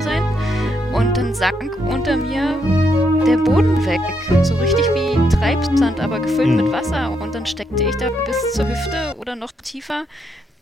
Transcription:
0.07 G#1 B3 G#4 B4
0.37 G#3 D#4 F#4 B4 D#5
0.66 B3 G#4 B4
0.95 G#1 G#2 F4
1.23 G4
1.37 A#4
1.51 G#4 C5
1.66 G4
1.79 G1 G2 F4 A#4
2.08 D#4
2.35 C#4 D#5
2.64 F#1 F#2 D#4 D#5
2.93 C#5
3.20 C5 G#5
3.48 F#1 F#2 A#4
3.76 G#4
4.03 D#5 G#5
4.31 F1 F2 F4 C#5
4.59 G4
4.74 A#4
4.87 G#4 G#5
5.15 E1 E2 E4 G#4
5.44 D4
5.72 C#4 G#5
5.87 E4
6.00 D#2 D#4 C5
6.58 G#5
6.86 D#2
7.44 G5
7.72 C2 G#4
7.87 C5
8.00 A#4
8.15 C#5
8.27 C5 G#5
8.43 A#4
8.56 C#2 G#4 F5
8.85 G4

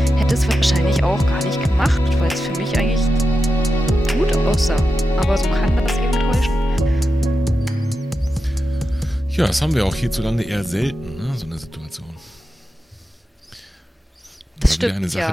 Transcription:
Already playing: C#2 C#3 B3 E4 C#5
0.07 closed hi-hat
0.29 C#2 C#3 B3 E4, kick, closed hi-hat
0.33 F#4
0.51 clap, closed hi-hat
0.73 C#3 B3 E4, closed hi-hat
0.77 B4
0.84 C#5
0.96 C#3, kick, closed hi-hat
1.20 kick, closed hi-hat
1.41 closed hi-hat
1.65 C#2, kick, closed hi-hat
1.86 kick, closed hi-hat
2.30 clap, closed hi-hat
2.55 closed hi-hat
2.73 D#1 D#3 A#3 C#4 E4 F#4, closed hi-hat
2.77 C#5
2.83 F#4
3.20 closed hi-hat
3.44 closed hi-hat
3.65 closed hi-hat
3.87 D#1 D#3 A#3 F#4, kick, closed hi-hat
3.91 G#4
4.09 clap, closed hi-hat
4.32 D#3 A#3 E4 C#5, closed hi-hat
4.41 F#4
4.54 D#1, kick, closed hi-hat
4.78 kick, closed hi-hat
4.99 closed hi-hat
5.23 D#1 C#4, kick, closed hi-hat
5.43 F#3 D#4, closed hi-hat
5.68 D#1, kick
5.88 A#3 F#4, clap, closed hi-hat
6.13 C#4 A#4, closed hi-hat
6.33 D#1, kick, open hi-hat
6.76 C#2 C#3 B3 E4, kick, closed hi-hat
6.81 C#5
7.02 closed hi-hat
7.21 C#3 B3 E4, closed hi-hat
7.25 C#5
7.47 G#2, kick, closed hi-hat
7.67 finger snap, closed hi-hat
7.92 C#3, closed hi-hat
8.12 C#2, kick, closed hi-hat
8.36 C#2, kick, closed hi-hat
8.57 closed hi-hat
8.81 C#2, kick, closed hi-hat
9.02 C#2, kick, closed hi-hat
9.47 finger snap, closed hi-hat
9.71 closed hi-hat
9.90 D#1 D#3 A#3 F#4, closed hi-hat
9.94 C#5
10.79 D#3 A#3 F#4 G#4
11.71 A#5
12.16 C#4 A#4 G#5
12.40 A#3 F#4
12.60 F#5
12.84 F#3 D#4
13.05 E5
13.50 D#5

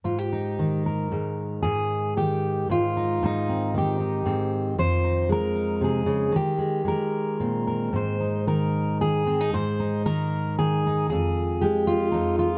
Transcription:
0.04 G#2 F4
0.18 G4
0.33 D#4
0.59 D#3
0.86 A#4
1.12 G#2
1.63 G#2 G#4
2.17 D#3 G4
2.69 G#2 F4
2.97 D#4
3.23 G#2 D#4
3.49 C4
3.74 D#3 G4
4.00 D#4
4.26 G#2 C4
4.78 F2 C5
5.04 D#4
5.29 G#3 A#4
5.55 D#4
5.81 C3 G#4
6.06 C#3
6.32 D#3
6.36 G4
6.58 G#3
6.85 G#3 A#4
7.40 A#2 C4
7.67 A#4
7.93 G#2 C5
8.21 D#4
8.47 D#3 A#4
9.01 D#3 G#4
9.27 C4
9.41 D#4
9.53 G#2 C5
9.80 D#4
10.06 D#3 A#4
10.59 D#3 G#4
10.86 D#4
11.10 F2 G#4
11.61 G#3 G4
11.87 F4
12.12 F2 D#4
12.39 F4

